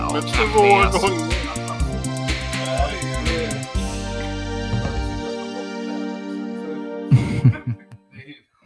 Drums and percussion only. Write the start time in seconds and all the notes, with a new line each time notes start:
0.09 closed hi-hat
0.22 closed hi-hat
0.34 kick, clap, closed hi-hat
0.46 closed hi-hat
0.58 closed hi-hat
0.70 closed hi-hat
0.83 kick, closed hi-hat
0.95 closed hi-hat
1.07 closed hi-hat
1.19 closed hi-hat
1.31 kick, clap, closed hi-hat
1.44 closed hi-hat
1.56 closed hi-hat
1.68 closed hi-hat
1.80 kick, closed hi-hat
1.92 closed hi-hat
2.04 closed hi-hat
2.17 closed hi-hat
2.29 kick, clap, closed hi-hat
2.41 closed hi-hat
2.53 clap, closed hi-hat
2.65 closed hi-hat
2.78 kick, closed hi-hat
2.90 closed hi-hat
3.02 closed hi-hat
3.14 kick, closed hi-hat
3.26 kick, clap, closed hi-hat
3.39 closed hi-hat
3.51 closed hi-hat
3.63 closed hi-hat
3.75 kick, crash
4.73 mid tom
4.85 floor tom
4.97 kick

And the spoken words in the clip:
Ja, men två det, alltså. gånger. Mm. Ja, det är så att han gav mig tränarlicensen efter det. Det är helt